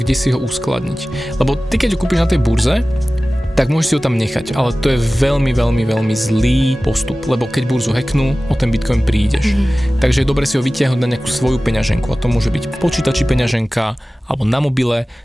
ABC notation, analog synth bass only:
X:1
M:4/4
L:1/8
Q:"Swing 16ths" 1/4=71
K:Emix
V:1 name="Analog synth bass" clef=bass
E,,, z2 E,,,2 B,,,3 | E,,, z2 E,,,2 A,,, z A,,, | E,,, z2 E,,,2 B,,,3 | E,,, z2 E,,,2 G,,, z A,,, |]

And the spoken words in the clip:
kde si ho uskladniť. Lebo ty, keď ho kúpiš na tej burze, tak môžeš si ho tam nechať. Ale to je veľmi, veľmi, veľmi zlý postup, lebo keď burzu hacknú, o ten bitcoin prídeš. Mm-hmm. Takže je dobre si ho vytiahnuť na nejakú svoju peňaženku a to môže byť v počítači peňaženka alebo na mobile,